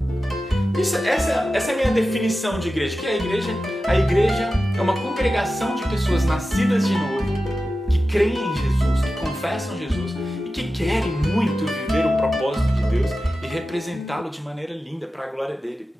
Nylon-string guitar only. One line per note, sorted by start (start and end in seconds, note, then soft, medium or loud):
0.00 0.29 C3 medium
0.08 0.29 D4 soft
0.08 0.29 F4 soft
0.08 0.29 A4 medium
0.30 0.47 D4 soft
0.30 0.47 F4 soft
0.30 0.47 A4 soft
0.51 0.73 G3 soft
0.73 0.95 F4 soft
0.73 0.96 G4 soft
0.73 0.96 B4 medium
0.96 1.32 F4 soft
0.96 1.33 G4 soft
0.96 1.33 B4 medium
1.18 1.61 D3 medium
1.42 1.62 F4 soft
1.42 1.62 G4 soft
1.42 1.63 B4 soft
1.63 1.80 F4 soft
1.63 1.80 G4 soft
1.63 1.80 B4 soft
1.85 2.29 A3 medium
2.09 2.28 G4 medium
2.09 2.28 A4 soft
2.09 2.29 C5 medium
2.29 2.66 G4 soft
2.29 2.67 A4 soft
2.29 2.67 C5 medium
2.52 2.97 E3 medium
2.75 2.97 G4 soft
2.75 2.97 A4 soft
2.75 2.98 C5 soft
2.98 3.15 G4 soft
2.98 3.16 A4 soft
2.98 3.16 C5 soft
3.20 3.64 F3 soft
3.43 3.65 F4 soft
3.43 3.66 G4 soft
3.43 3.66 C5 medium
3.66 4.03 F4 soft
3.66 4.03 G4 soft
3.66 4.03 C5 soft
3.88 4.32 C3 medium
4.11 4.32 F4 soft
4.11 4.32 G4 soft
4.11 4.33 C5 soft
4.33 4.50 F4 soft
4.33 4.50 G4 soft
4.33 4.50 C5 soft
4.54 4.77 G3 medium
4.78 4.98 F4 soft
4.78 4.99 G4 soft
4.78 4.99 B4 medium
4.99 5.35 F4 soft
4.99 5.36 G4 soft
4.99 5.36 B4 soft
5.21 5.64 D3 medium
5.44 5.64 F4 soft
5.44 5.65 G4 soft
5.44 5.65 B4 medium
5.66 5.82 F4 soft
5.66 5.83 G4 soft
5.66 5.83 B4 soft
5.86 6.30 C3 medium
6.10 6.30 C4 medium
6.10 6.30 D4 soft
6.10 6.31 E4 medium
6.31 6.68 C4 soft
6.31 6.68 D4 soft
6.31 6.68 E4 soft
6.54 6.98 G3 medium
6.77 6.98 C4 soft
6.77 6.99 D4 soft
6.77 6.99 E4 soft
6.99 7.16 C4 soft
6.99 7.17 D4 soft
6.99 7.17 E4 soft
7.21 7.44 G3 soft
7.44 7.65 F4 soft
7.44 7.66 G4 soft
7.44 7.66 B4 medium
7.66 8.03 F4 soft
7.66 8.04 G4 soft
7.66 8.04 B4 soft
7.88 8.33 D3 soft
8.13 8.33 F4 soft
8.13 8.33 G4 soft
8.13 8.33 B4 soft
8.34 8.51 F4 soft
8.34 8.52 G4 soft
8.34 8.52 B4 soft
8.56 9.01 C3 soft
8.81 9.01 C4 soft
8.81 9.02 E4 soft
8.81 9.02 A4 medium
9.03 9.39 C4 soft
9.03 9.39 E4 soft
9.03 9.40 A4 soft
9.24 9.68 G3 medium
9.49 9.69 C4 soft
9.49 9.69 E4 soft
9.49 9.69 A4 soft
9.70 9.87 C4 soft
9.70 9.87 E4 soft
9.70 9.87 A4 soft
9.92 10.35 F3 medium
10.15 10.35 D4 medium
10.15 10.35 F4 soft
10.15 10.36 G#4 medium
10.36 10.72 D4 soft
10.36 10.73 F4 soft
10.36 10.73 G#4 soft
10.57 11.01 C3 soft
10.80 11.00 D4 soft
10.80 11.00 F4 soft
10.80 11.01 G#4 soft
11.01 11.19 D4 soft
11.01 11.19 F4 soft
11.01 11.19 G#4 soft
11.22 11.67 G3 medium
11.46 11.66 D4 medium
11.46 11.66 G4 soft
11.46 11.67 B4 medium
11.67 12.04 D4 soft
11.67 12.04 G4 soft
11.67 12.04 B4 soft
11.89 12.33 D3 medium
12.14 12.34 D4 soft
12.14 12.34 G4 soft
12.14 12.34 B4 soft
12.35 12.52 D4 soft
12.35 12.52 G4 soft
12.35 12.53 B4 medium
12.56 13.01 C3 medium
12.81 13.02 E4 medium
12.81 13.02 A4 soft
12.81 13.03 C5 medium
13.03 13.20 E4 soft
13.03 13.20 A4 soft
13.03 13.21 C5 medium
13.25 13.69 E3 soft
13.49 13.69 D4 soft
13.49 13.69 E4 soft
13.49 13.70 G#4 soft
13.70 13.88 D4 soft
13.70 13.88 E4 soft
13.70 13.88 G#4 soft
13.92 14.16 A3 medium
14.16 14.22 A4 soft
14.16 14.22 B4 soft
14.16 14.22 C5 medium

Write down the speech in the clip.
Isso, essa, essa é a minha definição de igreja. Que é a igreja? A igreja é uma congregação de pessoas nascidas de novo, que creem em Jesus, que confessam Jesus e que querem muito viver o propósito de Deus e representá-lo de maneira linda para a glória dele.